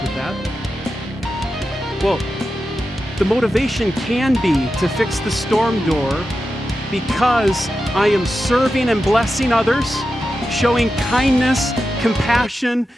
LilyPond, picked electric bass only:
\new Staff \with { instrumentName = "Picked electric bass" } { \clef bass \time 4/4 \key c \phrygian \tempo 4 = 154 des,,8 c,,8 c,,8 ees,,8 c,,8 c,,8 des,,8 fis,,8 | c,,4 aes,,8 c,,8 ees,,4 g,,8 c,,8 | des,,8 c,,8 c,,8 ees,,8 c,,8 c,,8 des,,8 fis,,8 | c,,4 aes,,8 c,,8 ees,,4 g,,8 c,,8 |
des,,4 c,,4 des,,4 c,,4 | c,,4 aes,,8 c,,8 ees,,4 g,,8 c,,8 | des,,4 c,,4 des,,4 c,,4 | aes,,8 aes,,8 aes,,8 des,8 aes,,4 ees,,4 | }